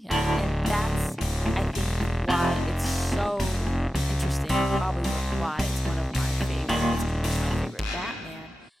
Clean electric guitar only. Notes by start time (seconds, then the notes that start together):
0.10 D2 A2 D3
0.37 D2 A2
0.65 D2 A2
0.91 D2 A2
1.18 D2 A2
1.46 D2 A2
1.73 D2 A2
2.00 D2 A2
2.28 F2 C3 F3
2.56 F2
2.84 F2 C3
3.12 F2 C3
3.40 F2 C3
3.67 F2 C3
3.95 F2 C3
4.23 F2 C3
4.49 C3 G3 C4
4.77 C3
5.05 C3 G3
5.32 C3 G3
5.59 C3 G3
5.85 C3 G3
6.14 C3 G3
6.41 C3 G3
6.69 D#2 A#2 D#3
6.96 D#2 A#2
7.24 D#2 A#2
7.51 D#2 A#2